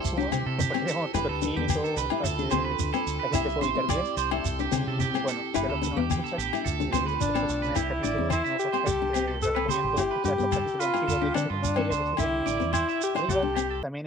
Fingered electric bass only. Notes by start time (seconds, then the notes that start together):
0.04 C2
0.32 C3
0.46 C3
1.14 G1
1.28 D2
1.56 E2
1.97 C2
2.24 D2
2.52 D2
2.79 D2
3.07 D2
3.34 C2
3.61 A1
3.89 C2
4.17 C2
4.44 C2
4.72 C3
4.87 C3
5.55 G1
5.69 D2
5.97 E2
6.38 A1
6.65 D2
6.93 D2
7.21 A1
7.49 B1
7.76 C2
8.04 A1
8.19 E2
8.87 C2
9.84 A1
9.97 G1
10.25 G2
10.40 G2
11.08 D2
11.36 D3
11.50 G2
11.91 D2
12.18 C2
12.46 A1
12.60 E2
13.28 C2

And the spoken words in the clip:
suba, compartiremos tu perfil y todo para que la gente pueda ubicar bien. Y bueno, ya los que nos escuchan, eh, este fue el primer capítulo de este nuevo podcast. les recomiendo escuchar los capítulos antiguos de Café con Historia que siguen en, arriba. También